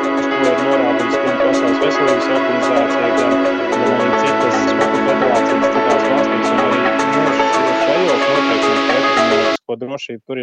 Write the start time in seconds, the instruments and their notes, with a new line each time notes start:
Already playing: grand piano C#4 E4 G#4 C#5, string section C#4 F#4 B4 E5, riser
0.03 synth arpeggio sound C#5, shaker
0.17 grand piano C#5, synth arpeggio sound C#5, shaker
0.31 grand piano G#4, synth arpeggio sound E5
0.44 grand piano E4, synth arpeggio sound G#4, shaker
0.58 grand piano C#4, synth arpeggio sound C#5, shaker
0.72 grand piano E4, synth arpeggio sound C#5, shaker
0.86 synth arpeggio sound C#5
0.99 grand piano G#4, synth arpeggio sound E5, shaker
1.13 synth arpeggio sound G#4, grand piano C#5, shaker
1.27 grand piano C#4, synth arpeggio sound C#5, shaker
1.40 grand piano E4, synth arpeggio sound C#5
1.54 grand piano G#4, synth arpeggio sound C#5, shaker
1.67 synth arpeggio sound E5, shaker
1.81 synth arpeggio sound G#4, grand piano C#5, shaker
1.95 grand piano G#4, synth arpeggio sound C#5
2.08 grand piano E4, synth arpeggio sound C#5, shaker
2.21 grand piano C#4, synth arpeggio sound C#5, shaker
2.35 grand piano E4, synth arpeggio sound E5, shaker
2.49 synth arpeggio sound G#4
2.62 grand piano G#4, synth arpeggio sound C#5, shaker
2.76 synth arpeggio sound C#5, grand piano C#5, shaker
2.90 grand piano C#4, synth arpeggio sound C#5, shaker
3.03 grand piano E4, synth arpeggio sound E5
3.17 grand piano G#4, synth arpeggio sound G#4, shaker
3.31 synth arpeggio sound C#5, shaker
3.44 string section A2, grand piano C#4, synth arpeggio sound C#5, shaker
3.58 grand piano E4, synth arpeggio sound C#5
3.72 grand piano A4, synth arpeggio sound E5, shaker
3.86 synth arpeggio sound G#4, shaker
3.99 synth arpeggio sound C#5, grand piano C#5, shaker
4.13 grand piano A4, synth arpeggio sound C#5
4.27 grand piano E4, synth arpeggio sound C#5, shaker
4.40 grand piano C#4, synth arpeggio sound E5, shaker
4.54 grand piano E4, synth arpeggio sound G#4, low woodblock, shaker
4.67 synth arpeggio sound C#5
4.81 grand piano A4, synth arpeggio sound C#5, low woodblock, shaker
4.94 grand piano C#5, synth arpeggio sound C#5, shaker
5.08 grand piano C#4, synth arpeggio sound E5, shaker
5.22 grand piano E4, synth arpeggio sound G#4, low woodblock
5.35 grand piano A4, synth arpeggio sound C#5, shaker
5.49 synth arpeggio sound C#5, shaker
5.62 grand piano C#5, synth arpeggio sound C#5, shaker
5.75 grand piano A4, synth arpeggio sound E5
5.90 grand piano E4, synth arpeggio sound G#4, shaker
6.03 grand piano C#4, synth arpeggio sound C#5, shaker
6.17 grand piano E4, synth arpeggio sound C#5, shaker
6.32 synth arpeggio sound C#5
6.44 grand piano A4, synth arpeggio sound E5, shaker
6.58 synth arpeggio sound G#4, grand piano C#5, low woodblock, shaker
6.71 grand piano C#4, synth arpeggio sound C#5, shaker
6.85 grand piano E4, synth arpeggio sound C#5, low woodblock
6.99 grand piano A4, synth arpeggio sound C#5, shaker
7.12 synth arpeggio sound E5, shaker
7.26 synth arpeggio sound G#4, grand piano C#5, shaker
7.39 grand piano A4, synth arpeggio sound C#5
7.53 grand piano E4, synth arpeggio sound C#5, shaker
7.66 grand piano C#4, synth arpeggio sound C#5, shaker
7.80 grand piano E4, synth arpeggio sound E5, shaker
7.95 synth arpeggio sound G#4
8.07 grand piano G#4, synth arpeggio sound C#5, shaker
8.21 grand piano C#5, synth arpeggio sound C#5, shaker
8.35 grand piano C#4, synth arpeggio sound C#5, shaker
8.49 grand piano E4, synth arpeggio sound E5
8.62 grand piano G#4, synth arpeggio sound G#4, shaker
8.76 synth arpeggio sound C#5, shaker
8.89 grand piano C#5, synth arpeggio sound C#5, low woodblock, shaker
9.03 grand piano G#4, synth arpeggio sound C#5
9.17 grand piano E4, synth arpeggio sound E5, low woodblock, shaker
9.31 grand piano C#4, synth arpeggio sound G#4, shaker
9.44 grand piano E4, synth arpeggio sound C#5, shaker